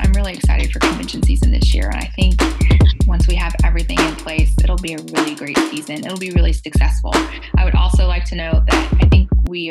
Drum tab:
HH |x-----x-----x-----x-----x-----------x-----x-----x-----x-----x-----x-----x-----------x-----------|x-----x-----x-----x-----x-----------x-----x-----x-----x-----x-----x-----x-----------x-----------|x-----x-----x-----x-----x-----------x-----x-----x-----x-----x-----x-----x-----------x-----------|x-----x-----x-----x-----x-----x-----x-----x-----x-----x-----x-----x-----x---x---x---x--x--x--x--|
CP |------------------------------------------------x-----------------------------------------------|------------------------------------------------x-----------------------------------------------|------------------------------------------------x-----------------------------------------------|------------------------x-----------------------x-----------------------------------------------|
SD |------------------------------------------------o-----------------------------------------------|------------------------------------------------o-----------------------------------------------|------------------------------------------------o-----------------------------------------------|------------------------o-----------------------o-----------------------------------------------|
BD |------------------------------------------------------------------------------------------------|------------------------------------------------------------------o-----o-----------------------|------------------------------------------------------------------------------------------------|------------------------------------------------------------------------------------------------|

HH |------------------------------------------------------------------------------------------------|------------------------------------------------------------------------------------------------|
CP |------------------------------------------------x-----------------------------------------------|------------------------------------------------x-----------------------------------------------|
SD |------------------------------------------------o-----------------------------------------------|------------------------------------------------o-----------------------------------------------|
BD |------------------------------------------------------------------------------------------------|------------------------------------------------------------------o-----o-----------------------|